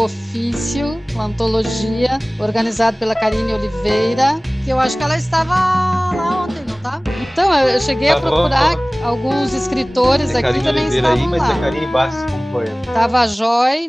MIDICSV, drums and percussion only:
0, 0, Header, 1, 2, 480
1, 0, Start_track
1, 0, Tempo, 559701
1, 450, Time_signature, 4, 2, 24, 8
1, 11445, End_track
2, 0, Start_track
2, 0, Title_t, "Drums"
2, 301, Note_on_c, 9, 51, 48
2, 386, Note_off_c, 9, 51, 0
2, 448, Note_on_c, 9, 36, 21
2, 449, Note_on_c, 9, 51, 62
2, 534, Note_off_c, 9, 36, 0
2, 535, Note_off_c, 9, 51, 0
2, 928, Note_on_c, 9, 36, 22
2, 930, Note_on_c, 9, 44, 53
2, 930, Note_on_c, 9, 51, 57
2, 1014, Note_off_c, 9, 36, 0
2, 1016, Note_off_c, 9, 44, 0
2, 1016, Note_off_c, 9, 51, 0
2, 1263, Note_on_c, 9, 51, 43
2, 1349, Note_off_c, 9, 51, 0
2, 1407, Note_on_c, 9, 36, 17
2, 1411, Note_on_c, 9, 51, 60
2, 1493, Note_off_c, 9, 36, 0
2, 1497, Note_off_c, 9, 51, 0
2, 1889, Note_on_c, 9, 36, 25
2, 1891, Note_on_c, 9, 44, 51
2, 1891, Note_on_c, 9, 51, 68
2, 1974, Note_off_c, 9, 36, 0
2, 1977, Note_off_c, 9, 44, 0
2, 1977, Note_off_c, 9, 51, 0
2, 2221, Note_on_c, 9, 38, 51
2, 2223, Note_on_c, 9, 51, 51
2, 2307, Note_off_c, 9, 38, 0
2, 2309, Note_off_c, 9, 51, 0
2, 2368, Note_on_c, 9, 36, 19
2, 2370, Note_on_c, 9, 51, 58
2, 2454, Note_off_c, 9, 36, 0
2, 2456, Note_off_c, 9, 51, 0
2, 2847, Note_on_c, 9, 36, 21
2, 2848, Note_on_c, 9, 44, 57
2, 2848, Note_on_c, 9, 51, 66
2, 2933, Note_off_c, 9, 36, 0
2, 2933, Note_off_c, 9, 44, 0
2, 2933, Note_off_c, 9, 51, 0
2, 3327, Note_on_c, 9, 36, 21
2, 3328, Note_on_c, 9, 51, 62
2, 3413, Note_off_c, 9, 36, 0
2, 3413, Note_off_c, 9, 51, 0
2, 3806, Note_on_c, 9, 44, 51
2, 3806, Note_on_c, 9, 51, 64
2, 3807, Note_on_c, 9, 36, 23
2, 3892, Note_off_c, 9, 44, 0
2, 3892, Note_off_c, 9, 51, 0
2, 3893, Note_off_c, 9, 36, 0
2, 4137, Note_on_c, 9, 51, 49
2, 4223, Note_off_c, 9, 51, 0
2, 4285, Note_on_c, 9, 51, 59
2, 4287, Note_on_c, 9, 36, 22
2, 4370, Note_off_c, 9, 51, 0
2, 4372, Note_off_c, 9, 36, 0
2, 4614, Note_on_c, 9, 38, 36
2, 4700, Note_off_c, 9, 38, 0
2, 4761, Note_on_c, 9, 48, 44
2, 4763, Note_on_c, 9, 44, 56
2, 4847, Note_off_c, 9, 48, 0
2, 4848, Note_off_c, 9, 44, 0
2, 4924, Note_on_c, 9, 48, 51
2, 5010, Note_off_c, 9, 48, 0
2, 5081, Note_on_c, 9, 48, 61
2, 5167, Note_off_c, 9, 48, 0
2, 5240, Note_on_c, 9, 48, 66
2, 5325, Note_off_c, 9, 48, 0
2, 5400, Note_on_c, 9, 38, 68
2, 5486, Note_off_c, 9, 38, 0
2, 5561, Note_on_c, 9, 38, 87
2, 5646, Note_off_c, 9, 38, 0
2, 5722, Note_on_c, 9, 38, 53
2, 5723, Note_on_c, 9, 44, 55
2, 5807, Note_off_c, 9, 38, 0
2, 5809, Note_off_c, 9, 44, 0
2, 6051, Note_on_c, 9, 49, 70
2, 6054, Note_on_c, 9, 36, 70
2, 6137, Note_off_c, 9, 49, 0
2, 6140, Note_off_c, 9, 36, 0
2, 6204, Note_on_c, 9, 36, 17
2, 6290, Note_off_c, 9, 36, 0
2, 6685, Note_on_c, 9, 36, 20
2, 6690, Note_on_c, 9, 44, 60
2, 6690, Note_on_c, 9, 51, 64
2, 6770, Note_off_c, 9, 36, 0
2, 6775, Note_off_c, 9, 44, 0
2, 6775, Note_off_c, 9, 51, 0
2, 7019, Note_on_c, 9, 51, 44
2, 7105, Note_off_c, 9, 51, 0
2, 7164, Note_on_c, 9, 36, 23
2, 7166, Note_on_c, 9, 51, 53
2, 7250, Note_off_c, 9, 36, 0
2, 7252, Note_off_c, 9, 51, 0
2, 7645, Note_on_c, 9, 36, 20
2, 7651, Note_on_c, 9, 44, 52
2, 7651, Note_on_c, 9, 51, 63
2, 7730, Note_off_c, 9, 36, 0
2, 7737, Note_off_c, 9, 44, 0
2, 7737, Note_off_c, 9, 51, 0
2, 7984, Note_on_c, 9, 51, 47
2, 8069, Note_off_c, 9, 51, 0
2, 8124, Note_on_c, 9, 36, 18
2, 8128, Note_on_c, 9, 51, 56
2, 8210, Note_off_c, 9, 36, 0
2, 8214, Note_off_c, 9, 51, 0
2, 8604, Note_on_c, 9, 36, 17
2, 8608, Note_on_c, 9, 44, 50
2, 8608, Note_on_c, 9, 51, 67
2, 8690, Note_off_c, 9, 36, 0
2, 8694, Note_off_c, 9, 44, 0
2, 8694, Note_off_c, 9, 51, 0
2, 9085, Note_on_c, 9, 36, 25
2, 9089, Note_on_c, 9, 51, 63
2, 9171, Note_off_c, 9, 36, 0
2, 9175, Note_off_c, 9, 51, 0
2, 9247, Note_on_c, 9, 38, 28
2, 9333, Note_off_c, 9, 38, 0
2, 9403, Note_on_c, 9, 38, 44
2, 9489, Note_off_c, 9, 38, 0
2, 9565, Note_on_c, 9, 36, 22
2, 9566, Note_on_c, 9, 44, 50
2, 9566, Note_on_c, 9, 51, 63
2, 9650, Note_off_c, 9, 36, 0
2, 9652, Note_off_c, 9, 44, 0
2, 9652, Note_off_c, 9, 51, 0
2, 9894, Note_on_c, 9, 38, 55
2, 9895, Note_on_c, 9, 51, 44
2, 9979, Note_off_c, 9, 38, 0
2, 9981, Note_off_c, 9, 51, 0
2, 10045, Note_on_c, 9, 36, 19
2, 10048, Note_on_c, 9, 51, 56
2, 10131, Note_off_c, 9, 36, 0
2, 10134, Note_off_c, 9, 51, 0
2, 10527, Note_on_c, 9, 36, 23
2, 10529, Note_on_c, 9, 44, 58
2, 10529, Note_on_c, 9, 51, 61
2, 10612, Note_off_c, 9, 36, 0
2, 10615, Note_off_c, 9, 44, 0
2, 10615, Note_off_c, 9, 51, 0
2, 10859, Note_on_c, 9, 51, 46
2, 10945, Note_off_c, 9, 51, 0
2, 11007, Note_on_c, 9, 36, 25
2, 11008, Note_on_c, 9, 51, 59
2, 11092, Note_off_c, 9, 36, 0
2, 11094, Note_off_c, 9, 51, 0
2, 11445, End_track
0, 0, End_of_file